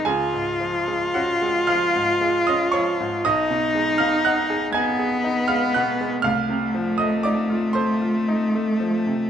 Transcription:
0.05 grand piano C#2 G#4 G#5, cello F4
0.33 grand piano G#2
0.60 grand piano F3
0.88 grand piano G#3
1.14 grand piano C#4 F#4 F#5
1.42 grand piano G#3
1.67 grand piano F3 F5 F6
1.95 grand piano G#2
2.21 grand piano G#3
2.47 grand piano C#4 D#5 D#6
2.72 grand piano F3 C#5 C#6
3.00 grand piano G#2
3.24 grand piano B1 D#5 D#6, cello D#4
3.50 grand piano B2
3.75 grand piano G#3
3.98 grand piano B2 F5 F6
4.25 grand piano D#4 F#5 F#6
4.50 grand piano G#4
4.73 cello B3, grand piano D#4 G#5 G#6
4.99 grand piano G#4
5.24 grand piano D#4
5.48 grand piano G#3 F5 F6
5.74 grand piano B2 F#5 F#6
6.01 grand piano G#3
6.22 grand piano C2 F5 F6, cello A3
6.49 grand piano C3
6.75 grand piano F3
6.98 grand piano A3 D#5 D#6
7.23 grand piano D#4 D5 D6
7.50 grand piano F4
7.73 grand piano A4 C5 C6
8.01 grand piano F4
8.28 grand piano D#4
8.55 grand piano A3
8.80 grand piano F3
9.06 grand piano C3

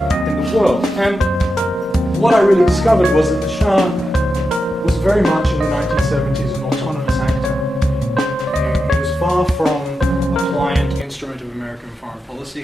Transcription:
Already playing: fingered electric bass D2, tine electric piano F#3 C#4 F4 A#4 C5 C#5 E5 F5
0.10 fingered electric bass D#2, tine electric piano F#3 A#3 C4 D#5, kick, closed hi-hat
0.30 closed hi-hat
0.47 closed hi-hat
0.66 muted fingered electric bass stroke, closed hi-hat
0.84 snare, closed hi-hat
1.04 muted fingered electric bass stroke, closed hi-hat
1.20 fingered electric bass F#2, tine electric piano C5, kick, closed hi-hat
1.40 kick, snare, closed hi-hat
1.57 tine electric piano A#4, closed hi-hat
1.94 fingered electric bass D#2, tine electric piano F#3 A#3 C4, kick, closed hi-hat
2.14 fingered electric bass D#3, closed hi-hat
2.30 tine electric piano C5, snare, closed hi-hat
2.51 closed hi-hat
2.60 tine electric piano F5
2.68 fingered electric bass C#2, tine electric piano F3 A#3 D#4 D#5, kick, closed hi-hat
2.88 closed hi-hat
3.04 tine electric piano C#5, closed hi-hat
3.42 closed hi-hat
3.60 muted fingered electric bass stroke, kick, closed hi-hat
3.78 tine electric piano F3 A#3 D#4, snare, closed hi-hat
3.98 muted fingered electric bass stroke, closed hi-hat
4.14 fingered electric bass C#2, tine electric piano C5, kick, closed hi-hat
4.34 snare, closed hi-hat
4.51 tine electric piano A#4, closed hi-hat
4.71 muted fingered electric bass stroke
4.88 fingered electric bass A#1, kick, closed hi-hat
5.09 closed hi-hat
5.25 tine electric piano C5, snare, closed hi-hat
5.45 fingered electric bass C2, kick, closed hi-hat
5.61 fingered electric bass A1, tine electric piano D#5, open hi-hat
5.82 closed hi-hat
5.91 tine electric piano C5
5.97 fingered electric bass A#1, tine electric piano C3 C#3 G#3 C#5, kick, closed hi-hat
6.36 closed hi-hat
6.54 muted fingered electric bass stroke, closed hi-hat
6.72 snare, closed hi-hat
6.92 closed hi-hat
7.08 fingered electric bass A#1, tine electric piano C#3 G#3 C4 C5, kick, closed hi-hat
7.28 kick, snare, closed hi-hat
7.44 tine electric piano C#5, closed hi-hat
7.82 fingered electric bass C#2, kick, closed hi-hat
8.01 fingered electric bass A#2, closed hi-hat
8.17 tine electric piano C5, snare, closed hi-hat
8.39 snare, closed hi-hat
8.47 tine electric piano D5
8.54 fingered electric bass D2, tine electric piano D#5, closed hi-hat
8.75 kick, closed hi-hat
8.90 fingered electric bass D#2, tine electric piano C#5, kick, closed hi-hat
9.12 closed hi-hat
9.30 closed hi-hat
9.48 muted fingered electric bass stroke, kick, closed hi-hat
9.66 snare, closed hi-hat
9.86 closed hi-hat
10.01 fingered electric bass C2, tine electric piano F3 F#3 C#4 C5, kick, closed hi-hat
10.22 closed hi-hat
10.36 tine electric piano A#4, closed hi-hat
10.59 muted fingered electric bass stroke
10.76 fingered electric bass C#2, kick, closed hi-hat
10.96 closed hi-hat

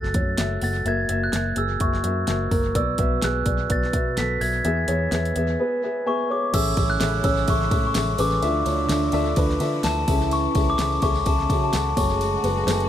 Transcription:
Already playing: fingered electric bass F#1, upright piano A3 F#4 G#4 A4 E5, glockenspiel A6
0.04 snare
0.14 fingered electric bass F#2, upright piano A3 F#4 C#5, kick, closed hi-hat
0.38 fingered electric bass F#1, upright piano A3 F#4 E5, snare, closed hi-hat
0.61 fingered electric bass F#1, upright piano A3 F#4 F#5, glockenspiel A6, open hi-hat
0.85 fingered electric bass F#1, upright piano A#3 F#4 E5, glockenspiel G#6, closed hi-hat
1.09 fingered electric bass F#1, upright piano A#3 F#4 E5, closed hi-hat
1.24 glockenspiel F#6
1.33 fingered electric bass F#1, upright piano A#3 F#4 E5, snare, closed hi-hat
1.56 fingered electric bass F#1, upright piano A#3 F#4 G#4, glockenspiel E6, closed hi-hat
1.80 fingered electric bass F#1, upright piano A#3 F#4 E5, glockenspiel C#6, kick, closed hi-hat
1.94 snare
2.03 fingered electric bass F#2, upright piano A#3 F#4 E5, closed hi-hat
2.27 fingered electric bass F#1, upright piano A#3 F#4 E5, snare, closed hi-hat
2.51 fingered electric bass F#1, upright piano A#3 F#4 A#4, kick, open hi-hat
2.75 fingered electric bass B1, upright piano B2 B3 F#4 D5, glockenspiel E6, kick, closed hi-hat
2.98 fingered electric bass B1, upright piano B3 F#4 E5, kick, closed hi-hat
3.22 fingered electric bass B1, upright piano B3 F#4 G#4, glockenspiel F#6, snare, closed hi-hat
3.46 fingered electric bass B1, upright piano B3 F#4 D5, kick, closed hi-hat
3.69 fingered electric bass B1, upright piano B3 F#4 D5, glockenspiel A6, kick, closed hi-hat
3.83 snare
3.93 fingered electric bass B2, upright piano B3 F#4 E5, kick, closed hi-hat
4.17 fingered electric bass B1, upright piano B3 F#4 A4, glockenspiel B6, snare, closed hi-hat
4.41 fingered electric bass B1, upright piano B3 F#4 E5, glockenspiel G#6, open hi-hat
4.65 fingered electric bass E2, upright piano E3 B3 G#4 E5, closed hi-hat
4.88 fingered electric bass E2, upright piano B3 G#4 C#5, closed hi-hat
5.11 fingered electric bass E2, upright piano B3 G#4 E5, snare, closed hi-hat
5.25 closed hi-hat
5.36 fingered electric bass E2, upright piano B3 G#4 E5, closed hi-hat
5.59 upright piano B3 G#4 B4
5.83 upright piano B3 G#4 E5
6.06 upright piano B3 G#4 E5 G#5, glockenspiel C#6
6.30 upright piano B3 G#4 C#5 E5, glockenspiel D6
6.53 fingered electric bass A1, upright piano A2 C#4 G#4 A4 E5, french horn section C#3 C#4, string section C#3 E3 G#3 E4, glockenspiel E6, kick, crash, ride, tambourine
6.77 fingered electric bass A1, upright piano C#4 G#4 A4 E5, kick, ride, tambourine
6.90 glockenspiel F#6
7.00 fingered electric bass A1, upright piano C#4 G#4 A4 E5, snare, ride, tambourine
7.23 fingered electric bass A1, upright piano C#4 G#4 A4 C#5, glockenspiel E6, kick, ride, tambourine
7.37 tambourine
7.47 fingered electric bass A1, upright piano C#4 G#4 A4 E5, glockenspiel C#6, kick, ride, tambourine
7.61 snare
7.71 fingered electric bass A2, upright piano C#4 G#4 A4 E5, kick, ride, tambourine
7.87 glockenspiel C#6
7.95 fingered electric bass A1, upright piano C#4 G#4 A4 E5, snare, ride, tambourine
8.18 fingered electric bass A1, upright piano C#4 G#4 A4 B4, glockenspiel D6, open hi-hat, ride, tambourine
8.32 tambourine
8.42 fingered electric bass D2, french horn section D3 D4, upright piano D3 D4 F4 A4 E5, string section D3 F3 E4, ride, tambourine
8.65 fingered electric bass D2, upright piano D4 F4 A4 C#5, ride, tambourine
8.89 fingered electric bass D2, upright piano D4 F4 A4 E5, snare, ride, tambourine
9.03 tambourine
9.12 fingered electric bass D2, upright piano D4 F4 A4 E5, ride, tambourine
9.36 fingered electric bass D2, upright piano D4 F4 A4 B4, kick, ride, tambourine
9.50 snare
9.60 fingered electric bass D3, upright piano D4 F4 A4 E5, ride, tambourine
9.83 fingered electric bass D2, upright piano D4 F4 A4 E5, glockenspiel A5, snare, ride, tambourine
10.08 fingered electric bass C#2, upright piano C#3 C#4 G#4 A4 E5, string section C#3, french horn section E3 E4, kick, open hi-hat, ride, tambourine
10.22 tambourine
10.31 glockenspiel C#6, ride, tambourine
10.55 fingered electric bass C#2, upright piano C#4 G#4 A4 E5, kick, ride, tambourine
10.70 glockenspiel D6
10.78 fingered electric bass C#2, upright piano C#4 G#4 A4 E5, snare, ride, tambourine
10.92 tambourine
11.02 fingered electric bass C#2, upright piano C#4 G#4 A4 E5, glockenspiel C#6, kick, ride, tambourine
11.15 tambourine
11.25 fingered electric bass C#2, upright piano C#4 G#4 A4 E5, glockenspiel A5, kick, ride, tambourine
11.39 snare
11.50 fingered electric bass C#3, french horn section F#3 F#4, upright piano C#4 G#4 A4 E5, kick, ride, tambourine
11.64 glockenspiel A5
11.73 fingered electric bass C#2, upright piano C#4 G#4 A4 F#5, snare, ride, tambourine
11.96 fingered electric bass F#1, string section F#3 F#4, french horn section G#3 G#4, upright piano A3 F#4 G#4 C#5, glockenspiel C#6, kick, open hi-hat, ride, tambourine
12.11 tambourine
12.21 ride, tambourine
12.44 fingered electric bass F#1, upright piano A3 F#4 G#4 B4, ride, tambourine
12.67 fingered electric bass F#1, upright piano A3 F#4 G#4 B4, snare, ride, tambourine
12.80 ride

